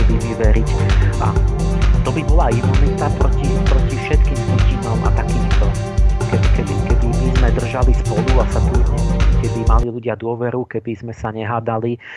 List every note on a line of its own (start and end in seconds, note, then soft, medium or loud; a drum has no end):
0.00 9.83 G3 medium
0.00 9.83 F4 medium
0.00 9.83 G4 medium
0.00 1.35 A#4 loud
0.00 9.83 D5 medium
0.00 2.14 A5 medium
0.09 0.18 D1 medium
0.09 0.19 A#2 loud
0.09 closed hi-hat soft
0.09 low conga medium
0.09 cabasa soft
0.20 0.27 A2 medium
0.20 open hi-hat loud
0.20 cabasa medium
0.33 closed hi-hat soft
0.33 cabasa soft
0.44 kick loud
0.44 closed hi-hat medium
0.44 cabasa medium
0.56 0.68 D3 medium
0.56 closed hi-hat medium
0.56 cabasa soft
0.67 0.76 G1 medium
0.67 0.77 G2 medium
0.67 open hi-hat loud
0.67 cabasa loud
0.79 1.09 G2 medium
0.79 0.82 D3 medium
0.79 clap soft
0.79 cabasa soft
0.90 0.94 G2 medium
0.90 kick loud
0.90 clap loud
0.90 closed hi-hat medium
0.90 cabasa medium
1.02 1.08 G2 loud
1.02 cross-stick medium
1.02 closed hi-hat medium
1.02 cabasa soft
1.13 1.22 D1 medium
1.13 1.20 F2 medium
1.13 open hi-hat loud
1.13 cabasa medium
1.25 1.29 G2 medium
1.25 low conga medium
1.25 cabasa soft
1.36 1.54 G1 loud
1.36 1.49 G2 medium
1.36 8.73 G4 loud
1.36 kick loud
1.36 cross-stick medium
1.36 closed hi-hat medium
1.36 cabasa medium
1.47 1.61 D3 medium
1.47 closed hi-hat medium
1.47 cabasa soft
1.59 1.90 G1 medium
1.59 1.63 G2 medium
1.59 open hi-hat loud
1.59 low conga loud
1.59 cabasa medium
1.71 1.77 F3 loud
1.71 closed hi-hat soft
1.71 cabasa soft
1.82 kick loud
1.82 clap loud
1.82 closed hi-hat medium
1.82 cabasa soft
1.94 2.03 D1 medium
1.94 2.03 A#2 loud
1.94 closed hi-hat medium
1.94 low conga loud
1.94 cabasa soft
2.05 2.12 A2 medium
2.05 open hi-hat loud
2.05 cabasa medium
2.12 9.52 G5 medium
2.17 closed hi-hat soft
2.17 cabasa soft
2.28 kick loud
2.28 closed hi-hat medium
2.28 cabasa medium
2.40 2.44 D3 medium
2.40 closed hi-hat medium
2.40 cabasa soft
2.52 2.58 A#2 loud
2.52 cross-stick medium
2.52 open hi-hat loud
2.52 cabasa medium
2.63 2.81 G2 loud
2.63 2.69 F3 loud
2.63 cross-stick medium
2.63 cabasa soft
2.74 2.78 F2 medium
2.74 kick loud
2.74 clap loud
2.74 closed hi-hat medium
2.74 cabasa soft
2.86 2.95 G1 medium
2.86 2.99 G3 medium
2.86 2.94 G4 medium
2.86 closed hi-hat medium
2.86 low conga loud
2.86 cabasa soft
2.98 3.11 G2 loud
2.98 3.05 G4 medium
2.98 open hi-hat loud
2.98 cabasa medium
3.09 3.18 A#1 medium
3.09 3.19 G3 medium
3.09 cabasa soft
3.21 3.39 G1 loud
3.21 3.34 G2 medium
3.21 kick loud
3.21 cross-stick medium
3.21 closed hi-hat medium
3.21 cabasa soft
3.32 3.45 D3 medium
3.32 closed hi-hat medium
3.32 cabasa soft
3.44 3.74 G1 medium
3.44 3.48 G2 medium
3.44 open hi-hat loud
3.44 low conga loud
3.44 cabasa medium
3.56 3.62 F3 loud
3.56 cabasa soft
3.67 kick loud
3.67 clap loud
3.67 closed hi-hat medium
3.67 cabasa soft
3.79 3.88 D1 medium
3.79 3.88 A#2 loud
3.79 closed hi-hat medium
3.79 low conga loud
3.79 cabasa soft
3.90 3.96 A2 medium
3.90 open hi-hat loud
3.90 cabasa medium
4.02 cabasa soft
4.13 kick loud
4.13 closed hi-hat medium
4.13 cabasa medium
4.25 4.29 D3 medium
4.25 closed hi-hat medium
4.25 cabasa soft
4.35 4.43 A#2 loud
4.35 open hi-hat loud
4.35 cabasa medium
4.47 4.66 G2 loud
4.47 4.54 F3 loud
4.47 cabasa soft
4.59 4.63 F2 medium
4.59 kick loud
4.59 clap loud
4.59 closed hi-hat medium
4.59 cabasa soft
4.71 4.80 G1 medium
4.71 4.84 G3 medium
4.71 closed hi-hat medium
4.71 cabasa soft
4.82 4.96 G2 loud
4.82 open hi-hat loud
4.82 cabasa medium
4.94 5.03 A#1 medium
4.94 5.03 G3 medium
4.94 low conga medium
4.94 cabasa soft
5.05 5.23 G1 loud
5.05 5.19 G2 medium
5.05 kick loud
5.05 cross-stick medium
5.05 closed hi-hat medium
5.05 cabasa soft
5.17 5.30 D3 medium
5.17 closed hi-hat medium
5.17 cabasa soft
5.28 5.59 G1 medium
5.28 5.32 G2 medium
5.28 open hi-hat loud
5.28 low conga loud
5.28 cabasa medium
5.40 5.46 F3 loud
5.40 closed hi-hat soft
5.40 cabasa soft
5.51 kick loud
5.51 clap loud
5.51 closed hi-hat medium
5.51 cabasa soft
5.63 5.72 D1 medium
5.63 5.73 A#2 medium
5.63 closed hi-hat medium
5.63 low conga loud
5.63 cabasa soft
5.75 5.81 A2 medium
5.75 open hi-hat loud
5.75 cabasa medium
5.86 closed hi-hat soft
5.86 cabasa soft
5.98 kick loud
5.98 closed hi-hat medium
5.98 cabasa soft
6.09 6.13 D3 medium
6.09 closed hi-hat medium
6.09 cabasa soft
6.21 6.27 A#2 loud
6.21 cross-stick medium
6.21 open hi-hat loud
6.21 cabasa medium
6.32 6.50 G2 loud
6.32 6.39 F3 loud
6.32 cross-stick medium
6.32 cabasa soft
6.44 6.48 F2 loud
6.44 kick loud
6.44 clap loud
6.44 closed hi-hat medium
6.44 cabasa medium
6.54 6.64 G1 medium
6.54 6.68 G3 medium
6.54 closed hi-hat medium
6.54 low conga loud
6.54 cabasa soft
6.67 6.80 G2 loud
6.67 open hi-hat loud
6.67 cabasa medium
6.78 6.87 A#1 medium
6.78 6.88 G3 medium
6.78 cabasa soft
6.90 7.08 G1 loud
6.90 7.03 G2 medium
6.90 kick loud
6.90 cross-stick medium
6.90 closed hi-hat medium
6.90 cabasa soft
7.02 7.14 D3 medium
7.02 closed hi-hat medium
7.02 cabasa soft
7.13 7.44 G1 medium
7.13 7.17 G2 medium
7.13 open hi-hat loud
7.13 low conga medium
7.13 cabasa medium
7.25 7.31 F3 loud
7.25 closed hi-hat soft
7.25 cabasa soft
7.36 kick loud
7.36 clap loud
7.36 closed hi-hat medium
7.36 cabasa soft
7.48 7.57 D1 medium
7.48 7.57 A#2 loud
7.48 closed hi-hat medium
7.48 low conga medium
7.48 cabasa soft
7.59 7.66 A2 medium
7.59 open hi-hat loud
7.59 cabasa medium
7.71 closed hi-hat soft
7.71 cabasa soft
7.82 kick loud
7.82 closed hi-hat medium
7.82 cabasa soft
7.94 7.98 D3 medium
7.94 closed hi-hat medium
7.94 cabasa soft
8.05 8.12 A#2 loud
8.05 open hi-hat loud
8.05 cabasa medium
8.17 8.23 F3 loud
8.17 clap soft
8.17 closed hi-hat soft
8.17 low conga medium
8.17 cabasa soft
8.28 8.32 F2 medium
8.28 kick loud
8.28 clap loud
8.28 closed hi-hat medium
8.28 cabasa soft
8.40 8.53 G3 medium
8.40 cross-stick medium
8.40 closed hi-hat medium
8.40 cabasa soft
8.51 8.70 C2 medium
8.51 8.65 G2 loud
8.51 open hi-hat loud
8.51 cabasa medium
8.63 8.73 G3 medium
8.63 closed hi-hat soft
8.63 low conga medium
8.63 cabasa soft
8.74 8.93 G1 medium
8.74 8.88 G2 medium
8.74 9.83 A#4 loud
8.74 kick loud
8.74 cross-stick medium
8.74 closed hi-hat medium
8.74 cabasa medium
8.86 8.99 D3 medium
8.86 closed hi-hat medium
8.86 cabasa soft
8.98 9.28 G1 medium
8.98 9.02 G2 medium
8.98 open hi-hat loud
8.98 low conga medium
8.98 cabasa medium
9.09 9.16 F3 loud
9.09 closed hi-hat soft
9.09 cabasa soft
9.21 kick loud
9.21 clap loud
9.21 closed hi-hat medium
9.21 cabasa medium
9.32 9.41 D1 medium
9.32 9.42 A#2 loud
9.32 closed hi-hat medium
9.32 low conga medium
9.32 cabasa soft
9.44 9.50 A2 medium
9.44 open hi-hat loud
9.44 cabasa loud
9.50 9.83 A5 medium
9.55 closed hi-hat soft
9.55 cabasa soft
9.67 kick loud
9.67 closed hi-hat medium
9.67 cabasa medium
9.79 9.82 D3 medium
9.79 closed hi-hat medium
9.79 cabasa soft